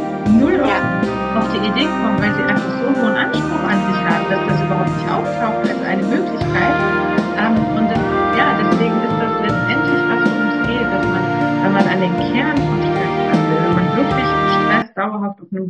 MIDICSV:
0, 0, Header, 1, 6, 480
1, 0, Start_track
1, 0, Tempo, 769231
1, 163, Time_signature, 4, 2, 24, 8
1, 9248, End_track
2, 0, Start_track
2, 0, Title_t, "Cor anglais"
2, 0, Program_c, 0, 69
2, 421, Note_on_c, 0, 65, 97
2, 636, Note_off_c, 0, 65, 0
2, 663, Note_on_c, 0, 63, 86
2, 898, Note_on_c, 0, 65, 82
2, 907, Note_off_c, 0, 63, 0
2, 1131, Note_off_c, 0, 65, 0
2, 1138, Note_on_c, 0, 63, 86
2, 1354, Note_off_c, 0, 63, 0
2, 1374, Note_on_c, 0, 62, 77
2, 1617, Note_on_c, 0, 60, 79
2, 1626, Note_off_c, 0, 62, 0
2, 1848, Note_off_c, 0, 60, 0
2, 1852, Note_on_c, 0, 62, 78
2, 2071, Note_off_c, 0, 62, 0
2, 2090, Note_on_c, 0, 63, 89
2, 3502, Note_off_c, 0, 63, 0
2, 4013, Note_on_c, 0, 65, 111
2, 4703, Note_off_c, 0, 65, 0
2, 4974, Note_on_c, 0, 67, 94
2, 5456, Note_on_c, 0, 69, 103
2, 5465, Note_off_c, 0, 67, 0
2, 5933, Note_on_c, 0, 70, 103
2, 5943, Note_off_c, 0, 69, 0
2, 7608, Note_off_c, 0, 70, 0
2, 8328, Note_on_c, 0, 69, 114
2, 8808, Note_on_c, 0, 67, 105
2, 8817, Note_off_c, 0, 69, 0
2, 9248, Note_off_c, 0, 67, 0
2, 9248, End_track
3, 0, Start_track
3, 0, Title_t, "Clean electric guitar"
3, 0, Program_c, 1, 27
3, 0, Note_on_c, 1, 63, 68
3, 154, Note_off_c, 1, 63, 0
3, 161, Note_on_c, 1, 63, 77
3, 393, Note_off_c, 1, 63, 0
3, 400, Note_on_c, 1, 63, 67
3, 640, Note_on_c, 1, 67, 75
3, 642, Note_off_c, 1, 63, 0
3, 879, Note_on_c, 1, 63, 67
3, 882, Note_off_c, 1, 67, 0
3, 1110, Note_off_c, 1, 63, 0
3, 1118, Note_on_c, 1, 63, 68
3, 1359, Note_off_c, 1, 63, 0
3, 1361, Note_on_c, 1, 62, 72
3, 1598, Note_off_c, 1, 62, 0
3, 1601, Note_on_c, 1, 60, 71
3, 1832, Note_off_c, 1, 60, 0
3, 1839, Note_on_c, 1, 60, 69
3, 2077, Note_off_c, 1, 60, 0
3, 2080, Note_on_c, 1, 63, 83
3, 2308, Note_off_c, 1, 63, 0
3, 2316, Note_on_c, 1, 63, 67
3, 2560, Note_off_c, 1, 63, 0
3, 2560, Note_on_c, 1, 67, 73
3, 2801, Note_on_c, 1, 63, 65
3, 2802, Note_off_c, 1, 67, 0
3, 3031, Note_off_c, 1, 63, 0
3, 3039, Note_on_c, 1, 63, 70
3, 3281, Note_off_c, 1, 63, 0
3, 3281, Note_on_c, 1, 74, 70
3, 3519, Note_on_c, 1, 60, 72
3, 3522, Note_off_c, 1, 74, 0
3, 3755, Note_on_c, 1, 63, 70
3, 3761, Note_off_c, 1, 60, 0
3, 3998, Note_on_c, 1, 65, 89
3, 3999, Note_off_c, 1, 63, 0
3, 4236, Note_off_c, 1, 65, 0
3, 4238, Note_on_c, 1, 67, 70
3, 4476, Note_on_c, 1, 63, 81
3, 4481, Note_off_c, 1, 67, 0
3, 4708, Note_off_c, 1, 63, 0
3, 4716, Note_on_c, 1, 63, 80
3, 4960, Note_off_c, 1, 63, 0
3, 4960, Note_on_c, 1, 67, 80
3, 5200, Note_on_c, 1, 63, 80
3, 5202, Note_off_c, 1, 67, 0
3, 5442, Note_off_c, 1, 63, 0
3, 5442, Note_on_c, 1, 67, 78
3, 5679, Note_on_c, 1, 63, 78
3, 5682, Note_off_c, 1, 67, 0
3, 5919, Note_off_c, 1, 63, 0
3, 5921, Note_on_c, 1, 62, 89
3, 6161, Note_on_c, 1, 65, 73
3, 6162, Note_off_c, 1, 62, 0
3, 6402, Note_off_c, 1, 65, 0
3, 6403, Note_on_c, 1, 62, 81
3, 6635, Note_off_c, 1, 62, 0
3, 6642, Note_on_c, 1, 62, 78
3, 6879, Note_on_c, 1, 65, 84
3, 6883, Note_off_c, 1, 62, 0
3, 7119, Note_on_c, 1, 62, 85
3, 7121, Note_off_c, 1, 65, 0
3, 7361, Note_off_c, 1, 62, 0
3, 7363, Note_on_c, 1, 65, 80
3, 7603, Note_off_c, 1, 65, 0
3, 7604, Note_on_c, 1, 62, 80
3, 7843, Note_off_c, 1, 62, 0
3, 7843, Note_on_c, 1, 65, 83
3, 8083, Note_off_c, 1, 65, 0
3, 8086, Note_on_c, 1, 67, 74
3, 8323, Note_on_c, 1, 63, 83
3, 8325, Note_off_c, 1, 67, 0
3, 8556, Note_off_c, 1, 63, 0
3, 8564, Note_on_c, 1, 63, 81
3, 8804, Note_off_c, 1, 63, 0
3, 8804, Note_on_c, 1, 67, 86
3, 9043, Note_on_c, 1, 63, 85
3, 9044, Note_off_c, 1, 67, 0
3, 9248, Note_off_c, 1, 63, 0
3, 9248, End_track
4, 0, Start_track
4, 0, Title_t, "Analog synth pad"
4, 0, Program_c, 2, 89
4, 0, Note_on_c, 2, 55, 69
4, 0, Note_on_c, 2, 58, 74
4, 0, Note_on_c, 2, 65, 68
4, 0, Note_on_c, 2, 67, 84
4, 147, Note_off_c, 2, 58, 0
4, 148, Note_off_c, 2, 65, 0
4, 161, Note_on_c, 2, 48, 75
4, 166, Note_on_c, 2, 60, 69
4, 2056, Note_off_c, 2, 67, 0
4, 2063, Note_off_c, 2, 48, 0
4, 2066, Note_off_c, 2, 60, 0
4, 2090, Note_on_c, 2, 53, 73
4, 2090, Note_on_c, 2, 65, 89
4, 2093, Note_on_c, 2, 58, 69
4, 3980, Note_off_c, 2, 55, 0
4, 3987, Note_off_c, 2, 53, 0
4, 3987, Note_off_c, 2, 65, 0
4, 3989, Note_off_c, 2, 58, 0
4, 4002, Note_on_c, 2, 58, 79
4, 4002, Note_on_c, 2, 63, 88
4, 4005, Note_on_c, 2, 55, 75
4, 4006, Note_on_c, 2, 65, 86
4, 4007, Note_on_c, 2, 53, 78
4, 5904, Note_off_c, 2, 63, 0
4, 5905, Note_off_c, 2, 55, 0
4, 5906, Note_off_c, 2, 53, 0
4, 5906, Note_off_c, 2, 65, 0
4, 5925, Note_on_c, 2, 70, 91
4, 5927, Note_on_c, 2, 50, 80
4, 5927, Note_on_c, 2, 65, 75
4, 5930, Note_on_c, 2, 53, 78
4, 7818, Note_off_c, 2, 58, 0
4, 7825, Note_off_c, 2, 70, 0
4, 7826, Note_off_c, 2, 50, 0
4, 7827, Note_off_c, 2, 53, 0
4, 7842, Note_on_c, 2, 58, 79
4, 7845, Note_on_c, 2, 55, 81
4, 7845, Note_on_c, 2, 67, 91
4, 7846, Note_on_c, 2, 63, 85
4, 9248, Note_off_c, 2, 55, 0
4, 9248, Note_off_c, 2, 58, 0
4, 9248, Note_off_c, 2, 63, 0
4, 9248, Note_off_c, 2, 65, 0
4, 9248, Note_off_c, 2, 67, 0
4, 9248, End_track
5, 0, Start_track
5, 0, Title_t, "Analog synth bass"
5, 0, Program_c, 3, 38
5, 0, Note_on_c, 3, 39, 94
5, 139, Note_off_c, 3, 39, 0
5, 162, Note_on_c, 3, 36, 94
5, 505, Note_off_c, 3, 36, 0
5, 520, Note_on_c, 3, 34, 82
5, 635, Note_off_c, 3, 34, 0
5, 641, Note_on_c, 3, 36, 94
5, 1337, Note_off_c, 3, 36, 0
5, 1360, Note_on_c, 3, 38, 86
5, 2057, Note_off_c, 3, 38, 0
5, 2081, Note_on_c, 3, 39, 100
5, 2777, Note_off_c, 3, 39, 0
5, 2801, Note_on_c, 3, 39, 82
5, 3977, Note_off_c, 3, 39, 0
5, 4001, Note_on_c, 3, 39, 100
5, 4697, Note_off_c, 3, 39, 0
5, 4721, Note_on_c, 3, 38, 98
5, 4950, Note_off_c, 3, 38, 0
5, 4962, Note_on_c, 3, 39, 101
5, 5419, Note_off_c, 3, 39, 0
5, 5441, Note_on_c, 3, 41, 94
5, 5670, Note_off_c, 3, 41, 0
5, 5680, Note_on_c, 3, 33, 91
5, 5909, Note_off_c, 3, 33, 0
5, 5924, Note_on_c, 3, 34, 95
5, 6619, Note_off_c, 3, 34, 0
5, 6640, Note_on_c, 3, 36, 99
5, 6870, Note_off_c, 3, 36, 0
5, 6882, Note_on_c, 3, 34, 103
5, 7578, Note_off_c, 3, 34, 0
5, 7600, Note_on_c, 3, 38, 94
5, 7830, Note_off_c, 3, 38, 0
5, 7842, Note_on_c, 3, 39, 102
5, 8538, Note_off_c, 3, 39, 0
5, 8562, Note_on_c, 3, 38, 94
5, 8790, Note_off_c, 3, 38, 0
5, 8804, Note_on_c, 3, 39, 104
5, 9248, Note_off_c, 3, 39, 0
5, 9248, End_track
6, 0, Start_track
6, 0, Title_t, "Drums"
6, 162, Note_on_c, 9, 36, 92
6, 162, Note_on_c, 9, 42, 83
6, 224, Note_off_c, 9, 42, 0
6, 225, Note_off_c, 9, 36, 0
6, 405, Note_on_c, 9, 42, 44
6, 467, Note_off_c, 9, 42, 0
6, 640, Note_on_c, 9, 38, 95
6, 641, Note_on_c, 9, 42, 61
6, 702, Note_off_c, 9, 38, 0
6, 703, Note_off_c, 9, 42, 0
6, 881, Note_on_c, 9, 42, 52
6, 944, Note_off_c, 9, 42, 0
6, 1120, Note_on_c, 9, 42, 60
6, 1183, Note_off_c, 9, 42, 0
6, 1358, Note_on_c, 9, 42, 46
6, 1361, Note_on_c, 9, 36, 81
6, 1420, Note_off_c, 9, 42, 0
6, 1424, Note_off_c, 9, 36, 0
6, 1599, Note_on_c, 9, 38, 98
6, 1603, Note_on_c, 9, 42, 64
6, 1662, Note_off_c, 9, 38, 0
6, 1665, Note_off_c, 9, 42, 0
6, 1838, Note_on_c, 9, 42, 50
6, 1901, Note_off_c, 9, 42, 0
6, 2082, Note_on_c, 9, 42, 83
6, 2144, Note_off_c, 9, 42, 0
6, 2322, Note_on_c, 9, 42, 48
6, 2384, Note_off_c, 9, 42, 0
6, 2559, Note_on_c, 9, 38, 101
6, 2560, Note_on_c, 9, 42, 59
6, 2621, Note_off_c, 9, 38, 0
6, 2622, Note_off_c, 9, 42, 0
6, 2801, Note_on_c, 9, 42, 50
6, 2864, Note_off_c, 9, 42, 0
6, 3038, Note_on_c, 9, 42, 64
6, 3041, Note_on_c, 9, 36, 73
6, 3100, Note_off_c, 9, 42, 0
6, 3103, Note_off_c, 9, 36, 0
6, 3274, Note_on_c, 9, 42, 43
6, 3337, Note_off_c, 9, 42, 0
6, 3519, Note_on_c, 9, 38, 96
6, 3523, Note_on_c, 9, 42, 66
6, 3581, Note_off_c, 9, 38, 0
6, 3585, Note_off_c, 9, 42, 0
6, 3755, Note_on_c, 9, 42, 53
6, 3818, Note_off_c, 9, 42, 0
6, 4001, Note_on_c, 9, 36, 106
6, 4001, Note_on_c, 9, 49, 94
6, 4063, Note_off_c, 9, 36, 0
6, 4063, Note_off_c, 9, 49, 0
6, 4242, Note_on_c, 9, 51, 41
6, 4305, Note_off_c, 9, 51, 0
6, 4478, Note_on_c, 9, 38, 113
6, 4479, Note_on_c, 9, 51, 56
6, 4479, Note_on_c, 9, 54, 63
6, 4541, Note_off_c, 9, 38, 0
6, 4542, Note_off_c, 9, 51, 0
6, 4542, Note_off_c, 9, 54, 0
6, 4721, Note_on_c, 9, 36, 81
6, 4722, Note_on_c, 9, 51, 47
6, 4783, Note_off_c, 9, 36, 0
6, 4784, Note_off_c, 9, 51, 0
6, 4962, Note_on_c, 9, 36, 86
6, 4962, Note_on_c, 9, 51, 61
6, 5025, Note_off_c, 9, 36, 0
6, 5025, Note_off_c, 9, 51, 0
6, 5197, Note_on_c, 9, 51, 40
6, 5260, Note_off_c, 9, 51, 0
6, 5439, Note_on_c, 9, 38, 107
6, 5439, Note_on_c, 9, 54, 67
6, 5443, Note_on_c, 9, 51, 61
6, 5501, Note_off_c, 9, 54, 0
6, 5502, Note_off_c, 9, 38, 0
6, 5505, Note_off_c, 9, 51, 0
6, 5679, Note_on_c, 9, 51, 45
6, 5741, Note_off_c, 9, 51, 0
6, 5921, Note_on_c, 9, 36, 102
6, 5923, Note_on_c, 9, 51, 74
6, 5984, Note_off_c, 9, 36, 0
6, 5985, Note_off_c, 9, 51, 0
6, 6162, Note_on_c, 9, 51, 43
6, 6224, Note_off_c, 9, 51, 0
6, 6399, Note_on_c, 9, 38, 112
6, 6400, Note_on_c, 9, 51, 55
6, 6400, Note_on_c, 9, 54, 67
6, 6461, Note_off_c, 9, 38, 0
6, 6462, Note_off_c, 9, 51, 0
6, 6462, Note_off_c, 9, 54, 0
6, 6640, Note_on_c, 9, 36, 82
6, 6640, Note_on_c, 9, 51, 48
6, 6702, Note_off_c, 9, 36, 0
6, 6703, Note_off_c, 9, 51, 0
6, 6881, Note_on_c, 9, 51, 61
6, 6882, Note_on_c, 9, 36, 89
6, 6943, Note_off_c, 9, 51, 0
6, 6944, Note_off_c, 9, 36, 0
6, 7119, Note_on_c, 9, 51, 42
6, 7181, Note_off_c, 9, 51, 0
6, 7361, Note_on_c, 9, 54, 68
6, 7362, Note_on_c, 9, 38, 109
6, 7365, Note_on_c, 9, 51, 63
6, 7423, Note_off_c, 9, 54, 0
6, 7424, Note_off_c, 9, 38, 0
6, 7428, Note_off_c, 9, 51, 0
6, 7600, Note_on_c, 9, 51, 45
6, 7663, Note_off_c, 9, 51, 0
6, 7842, Note_on_c, 9, 36, 96
6, 7842, Note_on_c, 9, 51, 72
6, 7904, Note_off_c, 9, 36, 0
6, 7904, Note_off_c, 9, 51, 0
6, 8084, Note_on_c, 9, 51, 42
6, 8147, Note_off_c, 9, 51, 0
6, 8321, Note_on_c, 9, 38, 114
6, 8322, Note_on_c, 9, 51, 58
6, 8322, Note_on_c, 9, 54, 67
6, 8383, Note_off_c, 9, 38, 0
6, 8384, Note_off_c, 9, 51, 0
6, 8384, Note_off_c, 9, 54, 0
6, 8562, Note_on_c, 9, 36, 82
6, 8564, Note_on_c, 9, 51, 49
6, 8624, Note_off_c, 9, 36, 0
6, 8627, Note_off_c, 9, 51, 0
6, 8802, Note_on_c, 9, 51, 66
6, 8803, Note_on_c, 9, 36, 89
6, 8865, Note_off_c, 9, 36, 0
6, 8865, Note_off_c, 9, 51, 0
6, 9042, Note_on_c, 9, 51, 43
6, 9104, Note_off_c, 9, 51, 0
6, 9248, End_track
0, 0, End_of_file